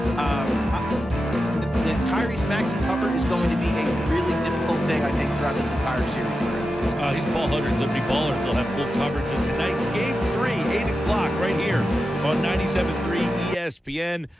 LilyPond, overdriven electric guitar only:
\new Staff \with { instrumentName = "Overdriven electric guitar" } { \clef bass \time 4/4 \key d \minor \tempo 4 = 142 <bes, f bes>8 <a, e a>8 <d, a, d>8 <e, b, e>8 <d, a,>8 <d, a, d>8 <bes, f bes>8 <d, a,>8 | <d, a, d>8 <c g c'>8 <d, a,>8 <g, d g>8 <a, e a>8 <c g c'>4 <bes, f bes>8~ | <bes, f bes>8 <a, e a>8 <d, a, d>8 <e, b, e>8 <e, b, e>4 <g, d g>8 <e, b, e>8 | <d, a, d a f'>8 <d a f'>8 <d, a, d a f'>8 <d a f'>8 <a, d a f'>8 <d, a, d a f'>8 <a, d a f'>8 <d a f'>8 |
<d, a, d a f'>8 <d a f'>8 <d, a, d a f'>8 <d a f'>8 <a, d a f'>8 <d, a, d a f'>8 <a, d a f'>8 <d a f'>8 | <g, d g bes d' g'>8 <g bes d' g'>8 <g, d g bes d' g'>8 <g bes d' g'>8 <g bes d' g'>8 <g, d g bes d' g'>8 <g bes d' g'>8 <g bes d' g'>8 | <g, d g bes d' g'>8 <g bes d' g'>8 <g, d g bes d' g'>8 <g bes d' g'>8 <g bes d' g'>8 <g, d g bes d' g'>8 <g bes d' g'>8 <g bes d' g'>8 | <g, d g bes d' g'>8 <g bes d' g'>8 <g, d g bes d' g'>8 <g bes d' g'>8 <g bes d' g'>8 <g, d g bes d' g'>8 <g bes d' g'>8 <g bes d' g'>8 | }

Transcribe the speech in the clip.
um, the, the Tyrese Maxey cover is going to be a really difficult thing, I think, throughout this entire series for the Raptors. Uh, he's Paul Hudrick, Liberty Ballers. They'll have full coverage of tonight's game three, 8 o'clock, right here on 97.3 ESPN.